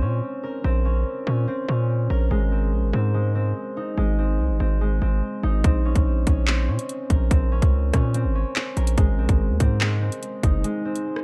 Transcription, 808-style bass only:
0.02 A#2
0.64 A#1
1.27 A#2
1.68 A#2
2.10 A#1
2.31 G#1
2.73 A#1
2.83 G#1
2.93 G#2
3.98 G#1
4.39 C2
4.50 G#1
4.60 G#1
5.02 G#1
5.43 G#1
5.64 A#1
5.96 A#1
6.27 A#1
6.68 A#2
7.10 A#1
7.31 A#1
7.62 C#2
7.94 A#2
8.25 G#1
8.77 A#1
8.98 G#1
9.18 A#1
9.29 G#1
9.50 D#2
9.60 G#2
10.43 F#1

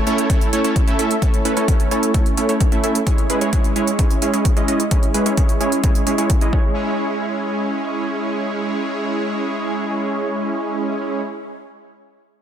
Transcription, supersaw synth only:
0.07 A3 C#4 E4 A4 C#5
0.30 A3 C#4 E4 A4 C#5
0.53 A3 C#4 E4 A4 C#5
0.64 A3 C#4 E4 A4 C#5
0.87 A3 C#4 E4 A4 E5
0.99 A3 C#4 E4 A4 E5
1.22 A3 C#4 E4 A4 C#5
1.45 A3 C#4 E4 A4 B4
1.57 A3 C#4 E4 A4 C#5
1.68 C#5
1.91 A3 C#4 E4 A4 C#5
2.14 C#4 E4 A4 C#5
2.38 A3 C#4 E4 A4 C#5
2.49 A3 C#4 E4 A4 C#5
2.72 A3 C#4 E4 A4 E5
2.84 A3 C#4 E4 A4 E5
3.07 G#3 C#4 E4 G#4 C#5
3.30 G#3 C#4 E4 G#4 B4
3.41 G#3 C#4 E4 G#4 C#5
3.53 G#3 C#4 E4 G#4 C#5
3.76 G#3 C#4 E4 G#4 C#5
3.99 G#3 C#4 E4 G#4 C#5
4.22 G#3 C#4 E4 G#4 C#5
4.34 G#3 C#4 E4 G#4 C#5
4.57 G#3 C#4 E4 G#4 D#5
4.68 G#3 C#4 E4 G#4 D#5
4.91 G#3 C#4 E4 G#4 C#5
5.14 G#3 C#4 E4 G#4 B4
5.26 G#3 C#4 E4 G#4 C#5
5.37 G#3 C#4 E4 G#4 C#5
5.60 G#3 C#4 E4 G#4 C#5
5.83 G#3 C#4 E4 G#4 C#5
6.07 G#3 C#4 E4 G#4 C#5
6.18 G#3 C#4 E4 G#4 C#5
6.41 G#3 C#4 E4 G#4 D#5
6.53 G#3 C#4 E4 G#4 C#5

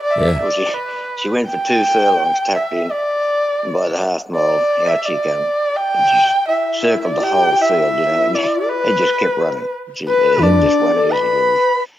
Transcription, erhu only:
0.02 D5
0.10 D5 E5
0.21 E5
0.40 D5
0.74 B4
1.46 G5
2.55 E5
2.91 D5
4.35 D5
4.88 E5
5.05 D5
5.77 G5
6.48 E5
7.05 D5
7.24 G5
7.61 E5
8.35 D5
8.61 D5
8.69 B4
10.08 B4
10.43 D5
11.12 B5

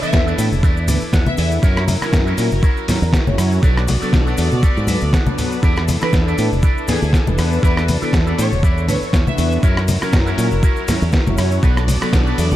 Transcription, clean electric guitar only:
0.01 E4 A4 B4 D5
0.26 E4 A4 B4 D5
0.63 E4 A4 B4 D5
0.88 D5
1.13 F#5
1.37 G#5, muted clean electric guitar stroke
1.62 E4 F#4 A#4 C#5
2.01 E4 F#4 A#4 C#5
2.26 E4 F#4 A#4 C#5
2.62 E4 F#4 A#4 C#5
3.37 muted clean electric guitar stroke
3.62 F#4 A4 B4 D5
4.01 F#4 A4 B4 D5
4.26 F#4 A4 B4 D5
4.38 D5
4.62 F#4 A4 B4 D5 F#5
4.88 E5
5.14 F#5
5.37 muted clean electric guitar stroke
5.62 E4 A4 B4 D5
6.01 E4 A4 B4 D5
6.26 E4 A4 B4 D5
6.62 E4 A4 B4 D5
7.37 muted clean electric guitar stroke
7.62 E4 A4 B4 D5
8.02 E4 A4 B4 D5
8.26 E4 A4 B4 D5
8.63 E4 A4 B4 D5
8.89 E5
9.14 C#5
9.38 muted clean electric guitar stroke
9.62 E4 F#4 A#4 C#5
10.01 E4 F#4 A#4 C#5
10.26 E4 F#4 A#4 C#5
10.62 E4 F#4 A#4 C#5
11.37 muted clean electric guitar stroke
11.62 D4 F#4 A4 B4
12.01 D4 F#4 A4 B4
12.26 D4 F#4 A4 B4

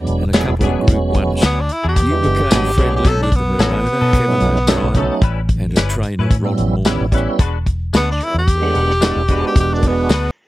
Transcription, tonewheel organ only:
Already playing: F#3 G#3 B3 D4
0.33 F#3 G#3 B3 E4
0.61 F#3 G#3 B3 C#4
2.11 E3 G#3 B3 D4
2.50 F#3 G#3 B3 D4
2.77 F#3 G#3 B3 C#4
4.27 F#3 A3 C#4 D#4
4.67 F#3 A3 C#4 D#4
4.94 F#3 A3 C#4 D#4
6.44 G3 B3 C#4 E4
6.85 G3 B3 C#4 E4
7.12 G3 B3 C#4 E4
8.62 G#3 B3 D4 F#5
9.01 G#3 B3 D4 E4
9.28 G#3 B3 D4 F#4

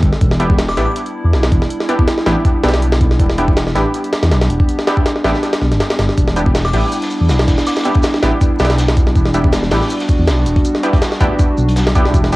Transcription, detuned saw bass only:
0.03 G1
0.21 E1
0.77 A1
1.24 E2
1.33 B1
1.52 E1
2.26 A1
2.64 B1
3.20 E1
3.75 A1
4.23 E2
4.31 B1
4.50 E1
5.24 A1
5.62 B1
5.72 G1
5.99 G1
6.18 E1
6.73 A1
7.21 E2
7.29 B1
7.48 E1
8.23 A1
8.60 B1
9.16 E1
9.72 A1
10.19 E2
10.28 B1
10.46 E1
11.21 A1
11.58 B1
12.14 E1

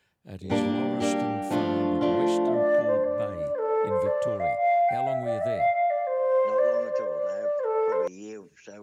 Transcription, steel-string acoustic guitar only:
0.50 G3 A#3 D4 G4
1.00 G3 A#3 D4 G4
1.50 F3 A3 D4 F4
2.01 F3 A3 D4 F4

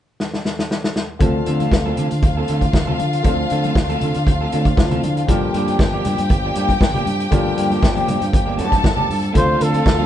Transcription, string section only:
1.20 F4 F5
5.28 G4 G5
8.60 A4 A5
9.34 F4 F5

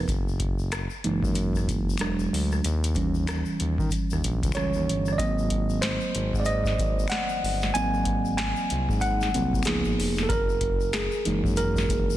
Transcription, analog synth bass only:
0.09 F#1
1.05 F#1
1.23 F#2
1.69 F#1
2.01 E1
2.33 D2
2.65 D#2
3.61 D#2
3.79 D#3
4.12 D#2
4.24 A#1
4.44 C#2
4.75 D#2
4.88 G1
5.19 G#1
6.15 G#1
6.34 G#2
6.79 G#1
7.44 G1
7.75 G#1
8.71 C2
8.89 G#2
9.35 C2
9.67 C#2
9.86 G#1
9.99 F1
10.30 F#1
11.26 F#1
11.45 F#2
11.90 F#1

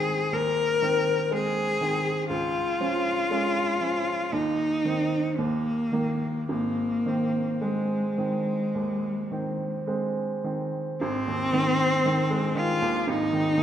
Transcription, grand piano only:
Already playing: G#1 D#3 G#3 C4
0.32 D#2
0.82 D#3 C4
1.31 G#3 C4
1.81 D#3 C4
2.30 C#2
2.80 F3 C#4
3.31 G#3 C#4
3.81 F3 C#4
4.32 D#2
4.85 D#3 C4
5.38 D#2
5.92 D#3 A#3
6.49 G#1
7.06 D#3 C4
7.61 G#3 C4
8.18 D#3 C4
8.75 D#2
9.32 D#3 C4
9.87 G#3 C4
10.44 D#3 C4
11.01 G#1
11.27 D#2
11.53 D#3
11.79 C4
12.05 D#3
12.31 G#3
12.55 D#3
12.82 D#2
13.07 G#1
13.33 D#3
13.57 D#2

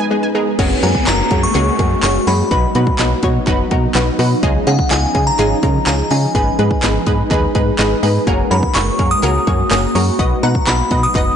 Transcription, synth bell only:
0.83 G#5
1.07 A#5
1.43 C#6
2.03 C#6
2.27 B5
4.67 F#5
4.91 G#5
5.27 A#5
5.87 A#5
6.11 G#5
8.51 B5
8.75 C#6
9.11 D#6
9.71 D#6
9.95 C#6
10.43 A#5
10.67 B5
11.03 D#6

